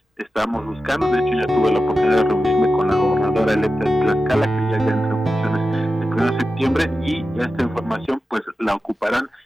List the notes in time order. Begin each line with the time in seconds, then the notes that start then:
0.54 D2
1.01 F#4
1.48 D3 F#4
1.96 F#4
2.45 F#4
2.91 A2 F#4
3.39 A3
3.86 F#4
4.33 A2
4.80 C4
5.26 E3 E4
5.73 C4
6.20 G4
6.66 E2 C4
7.12 G2
7.59 F#2